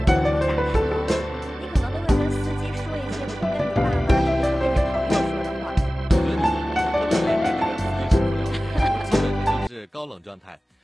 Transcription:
Already playing: string section A3
0.07 fingered electric bass D2, upright piano E3 F#3 C4 F#5, tonewheel organ F#3 C4 D4 A4, string section C4 D4 F#4, kick, closed hi-hat
0.25 upright piano D5
0.41 upright piano C5, closed hi-hat
0.58 upright piano B4
0.74 upright piano A4, kick, closed hi-hat
0.92 upright piano A4
1.08 upright piano C5, snare, closed hi-hat
1.42 closed hi-hat
1.75 fingered electric bass F#1, kick, closed hi-hat
2.08 fingered electric bass G1, upright piano D3 G3 B3, tonewheel organ G3 B3 D4 A#4, string section G3 B3 G4, kick, closed hi-hat
2.15 tonewheel organ B4
2.44 closed hi-hat
2.77 closed hi-hat
3.11 snare
3.28 snare
3.42 upright piano E5, high tom
3.59 upright piano D5, mid tom
3.76 fingered electric bass B1, upright piano D3 G3 B3 F5, mid tom
3.93 floor tom
4.09 fingered electric bass C2, upright piano E3 G3 C4 G5, string section G3 C4 E4, tonewheel organ G3 C4 E4 C5, kick, crash
4.27 upright piano E5
4.43 upright piano D5, closed hi-hat
4.60 upright piano C5
4.76 upright piano D5, kick, closed hi-hat
4.94 upright piano E5
5.09 upright piano E3 G3 C4 G5, snare, closed hi-hat
5.44 closed hi-hat
5.77 fingered electric bass C2, kick, closed hi-hat
6.11 fingered electric bass D2, upright piano E3 F#3 C4, tonewheel organ A3 D4 F#4 C5, string section A3 C4 D4 F#4, kick, closed hi-hat
6.38 upright piano G#5
6.44 upright piano A5, closed hi-hat
6.76 upright piano F#5, closed hi-hat
6.94 upright piano D5
7.11 upright piano E3 F#3 C4, snare, closed hi-hat
7.27 upright piano E5
7.42 upright piano F5 F#5, closed hi-hat
7.61 upright piano A5
7.78 fingered electric bass F#1, closed hi-hat
8.11 fingered electric bass G1, upright piano E3 G3 C4, string section G3 E4 G4, tonewheel organ G3 C4 E4 C5, kick, closed hi-hat
8.46 closed hi-hat
8.78 upright piano G5, kick, closed hi-hat
9.11 fingered electric bass G1, upright piano D3 G3 B3, tonewheel organ G3 B3 D4 A4, string section B3 D4, snare, closed hi-hat
9.20 tonewheel organ B4
9.46 upright piano A5, closed hi-hat

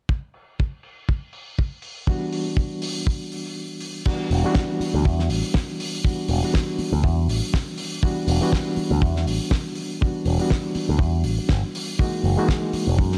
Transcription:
0.09 kick
0.34 open hi-hat
0.60 kick
0.83 open hi-hat
1.09 kick
1.33 open hi-hat
1.59 kick
1.82 open hi-hat
2.07 reed electric piano E3 G3 B3 D4 F#4, kick
2.33 open hi-hat
2.57 kick
2.82 open hi-hat
3.07 kick
3.32 open hi-hat
3.45 open hi-hat
3.80 open hi-hat
4.05 reed electric piano E3 G3 B3 D4 F#4, kick, crash
4.31 picked electric bass E1, open hi-hat
4.44 reed electric piano E3 G3 B3 D4 F#4
4.55 kick, snare
4.80 muted picked electric bass stroke, open hi-hat
4.94 picked electric bass D2
5.05 picked electric bass E2, kick
5.19 snare
5.30 picked electric bass A1, open hi-hat
5.54 kick, snare
5.80 open hi-hat
6.04 reed electric piano E3 G3 B3 D4 F#4, kick
6.28 picked electric bass E1, open hi-hat
6.42 reed electric piano E3 G3 B3 D4 F#4, open hi-hat
6.54 kick, snare
6.78 muted picked electric bass stroke, open hi-hat
6.92 picked electric bass D2
7.04 picked electric bass E2, kick
7.28 picked electric bass A1, open hi-hat
7.54 kick, snare
7.78 open hi-hat
8.03 reed electric piano E3 G3 B3 D4 F#4, kick
8.28 picked electric bass E1, open hi-hat
8.41 reed electric piano E3 G3 B3 D4 F#4
8.53 kick, snare
8.76 muted picked electric bass stroke, open hi-hat
8.91 picked electric bass D2
9.02 picked electric bass E2, kick
9.16 snare
9.27 picked electric bass A1, open hi-hat
9.51 kick, snare
9.76 open hi-hat
10.01 reed electric piano E3 G3 B3 D4 F#4, kick
10.26 picked electric bass E1, open hi-hat
10.39 reed electric piano E3 G3 B3 D4 F#4, open hi-hat
10.50 kick, snare
10.75 muted picked electric bass stroke, open hi-hat
10.89 picked electric bass D2
10.99 picked electric bass E2, kick
11.24 picked electric bass A1, open hi-hat
11.38 muted picked electric bass stroke
11.49 picked electric bass G1, kick, snare
11.75 open hi-hat
11.99 reed electric piano E3 G#3 A#3 D#4 F#4, kick
12.24 picked electric bass F#1, open hi-hat
12.37 reed electric piano E3 G#3 A#3 D#4 F#4
12.49 kick, snare
12.73 muted picked electric bass stroke, open hi-hat
12.87 picked electric bass E1
12.98 picked electric bass F#2, kick
13.12 snare

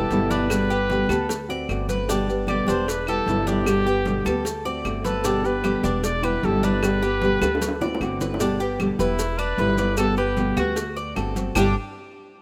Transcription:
Already playing: nylon-string guitar G3 B3, cuban tres G4, trumpet A4
0.11 upright bass G1, nylon-string guitar B2 D3 G3 B3 E4, cowbell, high conga, maracas
0.30 cuban tres D4, trumpet B4, cowbell, high conga, maracas
0.50 nylon-string guitar B2 D3 G3 B3 G4, cowbell, high conga, claves, maracas
0.70 nylon-string guitar G3 B3 G4, cuban tres G4, high conga, maracas
0.89 nylon-string guitar B2 D3 G3 B3 G4, cowbell, high conga, maracas
1.09 upright bass D2, nylon-string guitar G3 B3 G4, cuban tres A4, cowbell, high conga, low conga, claves, maracas
1.29 muted nylon-string guitar stroke, cowbell, high conga, maracas
1.49 nylon-string guitar A3 C4 F#4, cuban tres D5, high conga, maracas
1.69 upright bass G1, nylon-string guitar D3 A3 C4 F#4, cowbell, high conga, claves, maracas
1.89 cuban tres B4, cowbell, high conga, maracas
2.08 nylon-string guitar B2 D3 G3 B3 G4, cuban tres D4, cowbell, high conga, maracas
2.27 nylon-string guitar G3 B3 G4, high conga, maracas
2.47 nylon-string guitar B2 D3 G3 B3 G4, cuban tres G4, trumpet D5, cowbell, high conga, claves, maracas
2.67 upright bass E1, nylon-string guitar G3 B3 G4, cuban tres D4, trumpet C5, cowbell, high conga, maracas
2.87 trumpet B4, muted nylon-string guitar stroke, cowbell, high conga, maracas
3.07 nylon-string guitar G3 B3 E4, cuban tres G4, trumpet A4, high conga, claves, maracas
3.26 upright bass G1, nylon-string guitar B2 D3 G3 B3 E4, cowbell, high conga, maracas
3.46 cuban tres D4, trumpet G4, cowbell, high conga, maracas
3.66 nylon-string guitar B2 D3 G3 B3 G4, cowbell, claves, maracas
3.86 nylon-string guitar G3 B3 G4, cuban tres G4, high conga, maracas
4.05 nylon-string guitar B2 D3 G3 B3 G4, cowbell, high conga, maracas
4.25 upright bass D2, nylon-string guitar G3 B3 G4, cuban tres A4, cowbell, high conga, low conga, claves, maracas
4.45 muted nylon-string guitar stroke, cowbell, high conga, maracas
4.65 nylon-string guitar A3 C4 F#4, cuban tres D5, high conga, maracas
4.85 upright bass G1, nylon-string guitar D3 A3 C4 F#4, cowbell, high conga, claves, maracas
5.04 trumpet A4, cuban tres B4, cowbell, high conga, maracas
5.24 nylon-string guitar B2 D3 G3 B3 G4, cuban tres D4, cowbell, high conga, maracas
5.44 nylon-string guitar G3 B3 G4, trumpet B4, high conga, maracas
5.63 nylon-string guitar B2 D3 G3 B3 G4, cuban tres G4, cowbell, high conga, claves, maracas
5.83 upright bass E1, nylon-string guitar G3 B3 G4, cuban tres D4, cowbell, high conga, maracas
6.03 trumpet D5, muted nylon-string guitar stroke, cowbell, high conga, maracas
6.22 nylon-string guitar G3 B3 E4, cuban tres G4, trumpet B4, high conga, claves, maracas
6.43 upright bass G1, nylon-string guitar B2 D3 G3 B3 E4, trumpet A4, cowbell, high conga, maracas
6.63 cuban tres D4, trumpet B4, cowbell, high conga, maracas
6.82 nylon-string guitar B2 D3 G3 B3 G4, cowbell, claves, maracas
7.02 nylon-string guitar G3 B3 G4, cuban tres G4, high conga, maracas
7.21 nylon-string guitar B2 D3 G3 B3 G4, cowbell, high conga, maracas
7.41 upright bass D2, nylon-string guitar G3 B3 G4, cuban tres A4, cowbell, high bongo, high conga, claves, maracas
7.55 high bongo
7.61 muted nylon-string guitar stroke, cowbell, high conga, maracas
7.68 high bongo
7.81 nylon-string guitar A3 C4 F#4, cuban tres D5, low bongo, low conga, maracas
7.95 low bongo
8.00 upright bass G1, nylon-string guitar D3 A3 C4 F#4, cowbell, claves, maracas
8.20 cuban tres B4, cowbell, low bongo, low conga, maracas
8.34 low bongo
8.39 nylon-string guitar B2 D3 G3 B3 G4, cuban tres D4, cowbell, high conga, maracas
8.59 nylon-string guitar G3 B3 G4, cuban tres G4, high conga, maracas
8.79 nylon-string guitar B2 D3 G3 B3 G4, cowbell, high conga, claves, maracas
8.98 upright bass E1, nylon-string guitar G3 B3 G4, trumpet E4, cuban tres B4, cowbell, high conga, maracas
9.19 muted nylon-string guitar stroke, cowbell, high conga, maracas
9.38 cuban tres D4, trumpet B4, high conga, claves, maracas
9.57 upright bass G1, nylon-string guitar B2 D3 G3 B3 E4, cuban tres B4, cowbell, high conga, maracas
9.77 nylon-string guitar G3 B3 E4, cuban tres D5, cowbell, high conga, maracas
9.97 nylon-string guitar B2 D3 G3 B3 G4, trumpet A4, cowbell, claves, maracas
10.17 nylon-string guitar G3 B3 G4, trumpet G4, cuban tres B4, high conga, maracas
10.37 nylon-string guitar B2 D3 G3 B3 G4, cowbell, high conga, maracas
10.57 upright bass D2, nylon-string guitar G3 B3 G4, cuban tres F#4, trumpet F#4, cowbell, high conga, low conga, claves, maracas
10.76 muted nylon-string guitar stroke, cowbell, high conga, maracas
10.96 cuban tres D5, high conga, maracas
11.15 upright bass G1, nylon-string guitar D3 A3 C4 F#4, cuban tres A4, cowbell, high conga, claves, maracas
11.36 nylon-string guitar A3 C4 F#4, cowbell, high conga, maracas
11.55 upright bass G1, nylon-string guitar G2 B2 D3 G3 B3 G4, cuban tres G3 D4 G4, violin section D4, trumpet D4, low bongo, low conga, claves, maracas

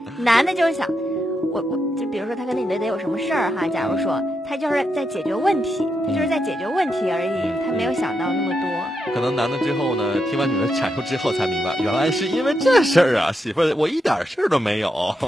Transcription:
0.35 felt piano F#4, violin C#5
0.89 felt piano E4
1.16 felt piano F#4
1.43 felt piano E4, violin B4
1.71 felt piano C#4
1.98 violin G#4
2.45 violin B4
2.51 felt piano F#4, violin A4
2.80 violin C#5
3.07 felt piano E4
3.34 felt piano F#4, violin D#5
3.60 felt piano E4, violin E5
3.88 felt piano C#4
4.70 felt piano F#4, violin D#5
5.25 felt piano E4
5.53 felt piano F#4
5.79 felt piano E4, violin E5
6.08 felt piano C#4
6.35 violin G#5
6.88 felt piano F#4, violin E5
7.44 felt piano E4
7.71 felt piano F#4
7.96 felt piano E4, violin F#5
8.26 felt piano C#4
8.51 violin A5
9.06 felt piano F#4, violin B4
9.61 felt piano E4
9.88 felt piano F#4
10.15 felt piano E4, violin C#5
10.43 felt piano C#4
10.69 violin E5
10.98 violin F#5
11.25 felt piano F#4
11.79 felt piano E4
12.06 felt piano F#4
12.33 felt piano E4
12.61 felt piano C#4

